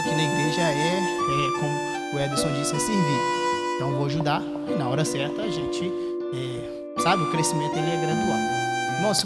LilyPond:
<<
  \new Staff \with { instrumentName = "Harmonica" } { \time 12/8 \key g \mixolydian \tempo 4. = 52 a''4. d'''8 a''8 g''8 e''8 b'2 r8 | r2. d'''8 bes''8 g''2 | }
  \new Staff \with { instrumentName = "Steel-string acoustic guitar" } { \time 12/8 \key g \mixolydian << { <b d' f'>8 b8 f'4 d'4 <b d' f'>8 b8 f'4 d'4 | <b d' f'>8 b8 f'4 d'4 <b d' f'>8 b8 f'2 | } \\ { g,4 r8 g,4 r8 g,4 r8 g,4 r8 | g,4 r8 g,4 r8 g,4 r8 a,8 b,8 c8 | } >> }
>>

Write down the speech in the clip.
aqui na igreja é, é, como o Ederson disse, é servir. Então, vou ajudar e na hora certa a gente, é, sabe, o crescimento ele é gradual. Irmão, se